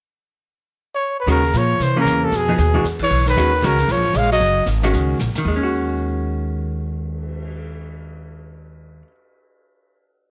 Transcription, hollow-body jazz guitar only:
1.27 1.42 D#3 medium
1.27 1.42 G#3 medium
1.27 1.42 C#4 medium
1.27 1.42 F#4 medium
1.96 2.31 E3 medium
1.96 2.31 A#3 medium
1.96 2.31 C#4 medium
2.49 2.58 F3 medium
2.49 2.58 B3 medium
2.49 2.58 D#4 medium
2.49 2.58 G#4 medium
2.74 2.83 E3 medium
2.74 2.84 G#3 medium
2.74 2.84 D4 medium
2.74 2.84 F#4 medium
3.37 3.51 D#3 soft
3.37 3.51 G#3 medium
3.37 3.51 C#4 medium
3.37 3.51 F#4 medium
3.63 3.77 D#3 soft
3.63 3.77 G#3 medium
3.63 3.78 C#4 medium
3.63 3.77 F#4 medium
4.83 5.18 D#3 medium
4.83 5.18 G#3 medium
4.83 5.18 C#4 medium
4.83 5.18 F#4 medium
5.38 9.02 D#3 medium
5.48 9.07 G#3 medium
5.56 9.11 C#4 medium
5.63 9.15 F#4 medium

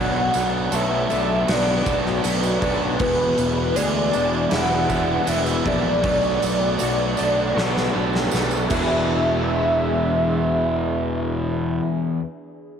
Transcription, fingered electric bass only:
0.00 0.29 B1 loud
0.35 0.68 B1 loud
0.72 1.05 B1 medium
1.12 1.44 B1 medium
1.49 1.81 B1 loud
1.86 2.19 B1 medium
2.25 2.57 B1 loud
2.63 2.95 B1 medium
3.00 3.33 E1 loud
3.39 3.71 E1 medium
3.77 4.09 D2 loud
4.15 4.47 E1 medium
4.53 5.17 E1 loud
5.28 5.60 E1 medium
5.66 6.04 A#1 medium
6.04 6.37 B1 loud
6.44 6.76 B1 loud
6.82 7.14 B1 medium
7.21 7.52 B1 medium
7.57 7.89 B1 loud
7.96 8.28 B1 medium
8.34 8.66 B1 medium
8.70 11.79 E1 medium

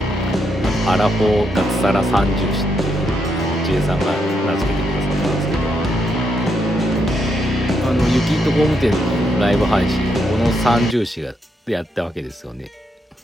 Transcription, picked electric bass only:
0.00 0.29 B0 loud
0.33 0.62 B0 medium
0.64 1.21 A1 loud
1.25 1.54 B0 medium
1.55 2.13 B1 loud
2.17 2.74 G1 medium
2.77 3.06 G1 medium
3.09 3.66 E2 loud
3.68 3.98 G1 medium
3.99 4.57 G2 loud
4.62 5.19 G1 medium
5.22 5.51 G1 medium
5.54 5.83 E2 loud
5.84 6.13 A1 loud
6.15 6.44 B1 medium
6.45 7.03 A1 medium
7.08 7.65 B0 medium
7.69 7.98 B0 medium
8.00 8.57 A1 loud
8.61 8.90 B0 medium
8.92 9.50 B1 loud
9.53 10.11 B0 medium
10.15 10.43 B0 medium
10.45 10.91 A1 loud

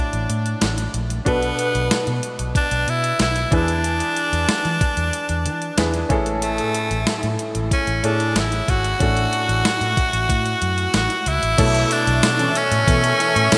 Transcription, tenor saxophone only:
0.00 0.95 D4 medium
1.28 2.20 B3 loud
2.57 2.91 D4 loud
2.90 3.21 E4 medium
3.22 3.55 E4 medium
3.54 6.11 D4 medium
6.43 7.36 A3 loud
7.73 8.07 C#4 medium
8.05 8.40 D4 medium
8.38 8.72 E4 medium
8.70 10.95 F#4 loud
10.97 11.30 F#4 medium
11.28 11.94 E4 medium
11.92 12.59 D4 medium
12.57 13.58 C#4 loud

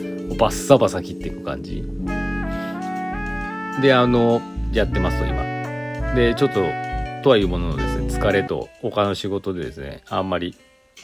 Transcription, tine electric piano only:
0.00 1.98 F#3 medium
0.00 2.00 C#4 medium
0.00 2.02 E4 medium
0.00 2.03 G#4 medium
0.00 2.05 A4 medium
1.99 4.84 F#3 medium
1.99 4.86 C#4 medium
2.06 4.87 E4 medium
2.06 4.89 G#5 medium
2.12 4.90 A3 medium
4.85 7.70 B2 medium
4.85 7.72 B3 medium
4.92 7.73 D4 medium
4.92 7.75 A4 medium
4.98 7.76 C#5 medium
7.71 8.48 C#3 medium
7.71 8.48 A3 medium
7.78 8.48 C#4 medium
7.78 8.48 F#4 medium
7.84 8.48 B4 medium

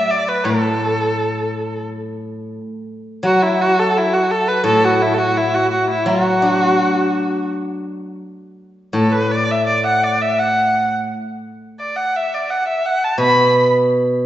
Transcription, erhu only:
0.00 0.12 E5 medium
0.11 0.30 D5 medium
0.28 0.46 B4 medium
0.44 1.85 A4 medium
3.25 3.44 F#4 medium
3.42 3.63 E4 medium
3.62 3.81 F#4 medium
3.80 3.99 A4 medium
3.98 4.15 E4 medium
4.14 4.32 F#4 medium
4.31 4.49 A4 medium
4.48 4.66 B4 medium
4.66 4.86 A4 medium
4.85 5.03 F#4 medium
5.02 5.15 E4 medium
5.14 5.20 A4 medium
5.18 5.38 F#4 medium
5.37 5.56 E4 medium
5.54 5.70 F#4 medium
5.71 5.88 F#4 medium
5.90 6.09 E4 medium
6.08 7.49 F#4 medium
8.95 9.14 A4 medium
9.13 9.33 B4 medium
9.31 9.52 D5 medium
9.51 9.66 E5 medium
9.67 9.83 D5 medium
9.86 10.05 F#5 medium
10.04 10.23 D5 medium
10.22 10.41 E5 medium
10.39 10.92 F#5 medium
11.80 11.98 D5 medium
11.96 12.18 F#5 medium
12.16 12.35 E5 medium
12.34 12.52 D5 medium
12.50 12.67 F#5 medium
12.68 12.88 E5 medium
12.86 13.05 F#5 medium
13.04 13.20 A5 medium
13.20 13.69 B5 medium

